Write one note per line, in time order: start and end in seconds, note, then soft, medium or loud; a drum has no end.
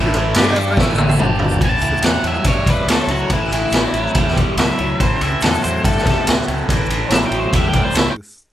0.00 0.33 A1 medium
0.00 0.36 A2 medium
0.00 0.36 E3 loud
0.00 0.37 A3 loud
0.00 0.35 E4 medium
0.00 0.35 A4 medium
0.00 0.35 C#5 medium
0.00 0.35 E5 medium
0.14 ride medium
0.34 0.75 G2 medium
0.34 0.78 G3 medium
0.34 0.78 D4 medium
0.34 0.79 D4 medium
0.34 0.79 G4 medium
0.34 0.79 G4 loud
0.34 0.78 D5 medium
0.34 0.78 G5 medium
0.34 snare loud
0.34 ride loud
0.56 ride medium
0.77 1.17 A1 loud
0.77 1.20 A2 medium
0.77 1.20 E3 medium
0.77 1.21 A3 loud
0.77 1.20 E4 medium
0.77 1.20 A4 medium
0.77 1.20 C#5 medium
0.77 1.20 E5 medium
0.77 kick loud
0.77 snare medium
0.98 high tom medium
1.09 high tom medium
1.19 1.60 G1 medium
1.19 1.62 G2 medium
1.19 1.61 D3 medium
1.19 1.62 G3 medium
1.19 1.62 D4 medium
1.19 1.63 G4 medium
1.19 1.63 D5 medium
1.19 1.63 G5 medium
1.19 mid tom medium
1.39 floor tom medium
1.51 floor tom medium
1.60 1.74 A1 medium
1.60 1.81 A2 medium
1.60 1.82 E3 medium
1.60 kick loud
1.60 ride medium
1.65 2.05 A5 medium
1.81 1.95 C#2 medium
1.81 2.01 A2 medium
1.81 2.02 E3 medium
1.81 ride medium
2.02 2.17 E2 medium
2.02 2.23 A2 medium
2.02 2.23 F#3 medium
2.02 2.26 F#5 medium
2.02 snare loud
2.02 ride medium
2.24 2.38 E2 medium
2.24 2.45 A2 medium
2.24 2.46 F#3 medium
2.24 2.47 E5 medium
2.24 ride medium
2.44 2.58 G2 medium
2.44 2.66 A2 medium
2.44 2.66 G3 medium
2.44 2.68 C#5 medium
2.44 kick loud
2.44 ride medium
2.66 2.80 E2 medium
2.66 2.87 A2 medium
2.66 2.87 G3 medium
2.66 2.90 B4 medium
2.66 kick medium
2.66 ride medium
2.86 3.00 D2 medium
2.86 3.08 A2 medium
2.86 3.08 F#3 medium
2.86 3.10 A4 medium
2.86 snare loud
2.86 ride loud
3.07 3.21 C#2 medium
3.07 3.29 A2 medium
3.07 3.30 F#3 medium
3.07 3.31 F#4 medium
3.07 ride medium
3.30 3.43 A1 medium
3.30 3.50 A2 medium
3.30 3.51 E3 medium
3.30 3.52 E4 medium
3.30 kick loud
3.30 ride medium
3.51 3.64 A1 medium
3.51 3.72 A2 medium
3.51 3.72 E3 medium
3.51 4.35 E4 medium
3.51 ride medium
3.72 3.85 A1 medium
3.72 3.93 A2 medium
3.72 3.93 F#3 medium
3.72 snare loud
3.72 ride medium
3.93 4.07 A1 medium
3.93 4.14 A2 medium
3.93 4.15 F#3 medium
3.93 ride medium
4.15 4.41 E2 loud
4.15 4.34 A2 medium
4.15 4.35 G3 medium
4.15 kick loud
4.15 ride medium
4.28 snare soft
4.36 4.56 A2 medium
4.36 4.56 G3 medium
4.36 kick medium
4.36 ride medium
4.57 4.70 C#2 medium
4.57 4.77 A2 medium
4.57 4.77 F#3 medium
4.57 4.99 E5 loud
4.57 snare loud
4.57 ride medium
4.78 4.93 C#2 medium
4.78 4.99 A2 medium
4.78 4.99 F#3 medium
4.78 ride medium
5.00 5.14 A1 medium
5.00 5.20 A2 medium
5.00 5.20 E3 medium
5.00 5.21 C5 medium
5.00 kick loud
5.00 ride medium
5.21 5.35 C#2 medium
5.21 5.41 A2 medium
5.21 5.41 E3 medium
5.21 5.42 E5 medium
5.21 ride medium
5.42 5.56 E2 medium
5.42 5.62 A2 medium
5.42 5.62 F#3 medium
5.42 5.63 A4 medium
5.42 snare loud
5.42 ride medium
5.63 5.78 E2 medium
5.63 5.83 A2 medium
5.63 5.83 F#3 medium
5.63 5.84 C5 medium
5.63 ride medium
5.84 5.98 G2 loud
5.84 6.04 A2 medium
5.84 6.04 G3 medium
5.84 6.26 A4 loud
5.84 kick loud
5.84 ride medium
5.97 snare soft
6.05 6.19 E2 medium
6.05 6.25 A2 medium
6.05 6.25 G3 medium
6.05 kick medium
6.05 snare soft
6.05 ride medium
6.26 6.41 D2 medium
6.26 6.46 A2 medium
6.26 6.46 F#3 medium
6.26 snare loud
6.26 ride loud
6.47 6.61 C#2 medium
6.47 6.67 A2 medium
6.47 6.67 F#3 medium
6.47 ride medium
6.68 6.82 A1 medium
6.68 6.88 A2 medium
6.68 6.88 E3 medium
6.68 kick loud
6.68 ride medium
6.88 7.02 A1 medium
6.88 7.08 A2 medium
6.88 7.09 E3 medium
6.88 ride medium
7.10 7.23 A1 medium
7.10 7.29 A2 medium
7.10 7.29 F#3 medium
7.10 7.25 E5 loud
7.10 snare loud
7.10 ride medium
7.25 7.39 G5 medium
7.30 7.45 A1 medium
7.30 7.50 A2 medium
7.30 7.51 F#3 medium
7.30 ride medium
7.39 7.53 C5 medium
7.53 7.79 E2 medium
7.53 7.72 A2 medium
7.53 7.73 G3 medium
7.53 7.69 E5 medium
7.53 kick loud
7.53 ride medium
7.69 7.82 G5 medium
7.73 7.93 A2 medium
7.73 7.93 G3 medium
7.73 kick medium
7.73 ride medium
7.84 7.97 C5 medium
7.94 8.08 C#2 medium
7.94 8.14 A2 medium
7.94 8.14 F#3 medium
7.94 8.10 E5 medium
7.94 snare loud
7.94 ride medium
8.10 8.17 G5 medium